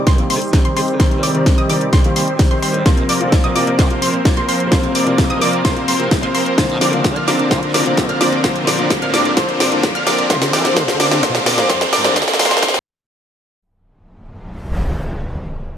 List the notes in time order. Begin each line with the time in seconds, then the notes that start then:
Already playing: C3 D#3 G3 C4, riser
0.07 D#3 G3 C4 G4 C5 C6, kick, snare, closed hi-hat
0.18 C3 D#3 G3 A#3, closed hi-hat
0.30 D#3 G3 C4 G4 C5 C6, open hi-hat
0.42 closed hi-hat
0.53 C3 D#3 G3 C4, kick, snare, closed hi-hat
0.65 D#3 G3 C4 G4 C5 C6, closed hi-hat
0.77 D#3 G3 C4 G4 C5 C6, open hi-hat
0.88 closed hi-hat
0.99 C3 D#3 G3 C4 G4 C5 C6, kick, snare, closed hi-hat
1.11 closed hi-hat
1.23 D#3 G3 C4 G4 D5 D6, open hi-hat
1.34 C3 D#3 G3 C4, closed hi-hat
1.46 kick, snare, closed hi-hat
1.58 D#3 G3 C4 G4 D#5 D#6, closed hi-hat
1.69 C3 D#3 G3 C4 G4 D5 D6, open hi-hat
1.81 closed hi-hat
1.93 C4 C5 C6, kick, snare, closed hi-hat
2.04 C3 D#3 G3 A#3, closed hi-hat
2.16 D#3 G3 C4 G4 C5 C6, open hi-hat
2.28 closed hi-hat
2.39 C3 D#3 G3 C4, kick, snare, closed hi-hat
2.51 D#3 G3 C4 G4 C5 C6, closed hi-hat
2.63 D#3 G3 C4 G4 C5 C6, open hi-hat
2.74 closed hi-hat
2.85 C3 F3 A#3 C4 A#4 C6, kick, snare, closed hi-hat
2.97 closed hi-hat
3.09 F3 A#3 C4 A#4 D5 D6, open hi-hat
3.20 C3 F3 A#3 C4, closed hi-hat
3.32 kick, snare, closed hi-hat
3.44 F3 A#3 C4 A#4 D#5 D#6, closed hi-hat
3.55 C3 F3 A#3 C4 A#4 D5 D6, open hi-hat
3.67 closed hi-hat
3.79 F3 C4 C5 C6, kick, snare, closed hi-hat
3.90 C3 F3 A#3 C4, closed hi-hat
4.02 F3 A#3 C4 A#4 C5 C6, open hi-hat
4.25 C3 F3 A#3 C4, kick, snare, closed hi-hat
4.37 F3 A#3 C4 A#4 C5 C6, closed hi-hat
4.49 F3 A#3 C4 A#4 C5 C6, open hi-hat
4.60 closed hi-hat
4.71 C3 F3 A#3 C4 C6, kick, snare, closed hi-hat
4.83 closed hi-hat
4.95 F3 A#3 C4 A#4 D5 D6, open hi-hat
5.06 C3 F3 A#3 C4, closed hi-hat
5.18 kick, snare, closed hi-hat
5.30 F3 A#3 C4 A#4 D#5 D#6, closed hi-hat
5.41 C3 F3 A#3 C4 A#4 D5 D6, open hi-hat
5.53 closed hi-hat
5.65 C4 C5 C6, kick, snare, closed hi-hat
5.76 C3 F3 A#3 C4, closed hi-hat
5.88 F3 A#3 C4 A#4 C5 C6, open hi-hat
5.99 C3 F3 A#3 C4, closed hi-hat
6.11 kick, snare, closed hi-hat
6.22 C3 F3 A#3 C4 A#4 C5 C6, closed hi-hat
6.35 F3 A#3 C4 A#4 C5 C6, open hi-hat
6.46 closed hi-hat
6.57 D3 F3 A#3 C4 D4 A#4 C6, kick, snare, closed hi-hat
6.70 closed hi-hat
6.81 F3 C4 D4 A#4 D5 D6, snare, open hi-hat
6.92 D3 F3 A#3 C4, closed hi-hat
7.04 kick, snare, closed hi-hat
7.16 F3 C4 D4 A#4 F5 F6, closed hi-hat
7.27 D3 F3 A#3 C4 D4 A#4 D5 D6, snare, open hi-hat
7.39 closed hi-hat
7.50 D3 F3 A#3 C4 C5 C6, kick, snare, closed hi-hat
7.63 closed hi-hat
7.74 F3 C4 D4 A#4 D5 D6, snare, open hi-hat
7.85 D3 F3 A#3 C4, closed hi-hat
7.97 kick, snare, closed hi-hat
8.09 F3 C4 D4 A#4 F5 F6, closed hi-hat
8.20 D3 F3 A#3 C4 D4 A#4 D5 D6, snare, open hi-hat
8.32 closed hi-hat
8.43 D3 F3 A#3 C4 D4 A#4 C5 C6, kick, snare, closed hi-hat
8.56 closed hi-hat
8.67 F3 C4 D4 A#4 D5 D6, snare, open hi-hat
8.78 D3 F3 A#3 C4, closed hi-hat
8.90 kick, snare, closed hi-hat
9.02 F3 C4 D4 A#4 F5 F6, closed hi-hat
9.13 D3 F3 A#3 C4 D4 A#4 D5 D6, snare, open hi-hat
9.25 closed hi-hat
9.36 D3 F3 A#3 C4 C6, kick, snare, closed hi-hat
9.49 closed hi-hat
9.60 F3 C4 D4 A#4 D5 D6, snare, open hi-hat
9.71 D3 F3 A#3 C4, closed hi-hat
9.83 kick, snare, closed hi-hat
9.95 F3 C4 D4 A#4 F5 F6, closed hi-hat
10.06 D3 F3 A#3 C4 D4 A#4 D5 D6, snare, open hi-hat
10.18 closed hi-hat
10.29 D3 F3 A#3 C4 D4 A#4 C5 C6, kick, snare, closed hi-hat
10.42 snare, closed hi-hat
10.53 F3 C4 D4 A#4 D5 D6, snare, open hi-hat
10.64 D3 F3 A#3 C4, snare, closed hi-hat
10.76 D3 F3 A#3 C4 D4 A#4 C5 C6, kick, snare, closed hi-hat
10.88 snare, closed hi-hat
11.00 F3 C4 D4 A#4 D5 D6, snare, open hi-hat
11.11 D3 F3 A#3 C4, snare, closed hi-hat
11.22 D3 F3 A#3 C4 D4 A#4 C5 C6, kick, snare, closed hi-hat
11.35 snare, closed hi-hat
11.46 F3 C4 D4 A#4 D5 D6, snare, open hi-hat
11.57 D3 F3 A#3 C4, snare, closed hi-hat
11.69 D3 F3 A#3 C4 A#4 C5 C6, kick, snare, closed hi-hat
11.81 snare, closed hi-hat
11.93 F3 C4 D4 A#4 D5 D6, snare, open hi-hat
12.04 D3 F3 A#3 C4, snare, closed hi-hat
12.15 D3 F3 A#3 C4 D4 A#4 C5 C6, kick, snare, closed hi-hat
12.22 snare
12.28 snare, closed hi-hat
12.34 snare
12.39 D3 F3 A#3 C4 D4 A#4 C5 C6, snare, open hi-hat
12.45 snare
12.51 snare, closed hi-hat
12.57 snare
12.62 D3 F3 A#3 C4 D4 A#4 C5 C6, kick, snare, closed hi-hat
12.68 snare
12.74 snare, closed hi-hat